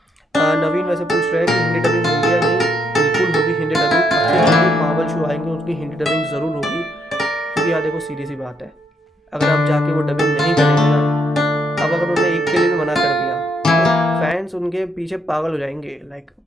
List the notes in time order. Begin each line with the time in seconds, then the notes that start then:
0.35 D4
1.10 A4
1.47 A#2 A#4
1.84 A4
2.04 F4
2.23 A4
2.42 A4
2.60 A#4
2.95 A4
3.14 A#4
3.34 A4
3.75 F4
3.91 E4
4.11 F4
4.20 A2 A#2
4.28 D3
4.33 E3 F3
4.38 A3
4.43 A#3 D4
4.47 E3
4.52 E4
6.06 E5
6.63 D5
7.11 D5
7.20 A#4
7.57 A4
9.41 D3 D4
10.19 A4
10.39 F4
10.57 D3 D4
10.77 A3
11.36 D4
11.77 A#4
12.16 A4
12.47 A#4
12.56 A4
12.96 F4
13.65 E3 E4
13.85 A#3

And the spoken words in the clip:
नवीन वैसे पूछ रहे हैं कि हिंदी डबिंग होगी या नहीं। बिल्कुल होगी हिंदी डबिंग अब से जो भी मावल शो आएँगे उसकी हिंदी डबिंग ज़रूर होगी क्योंकि यार देखो सीधी सी बात है। अगर आप जाके वो डबिंग नहीं करेंगे ना अब अगर उन्होंने एक के लिए भी मना कर दिया तो फैंस उनके पीछे पागल हो जाएँगे लाइक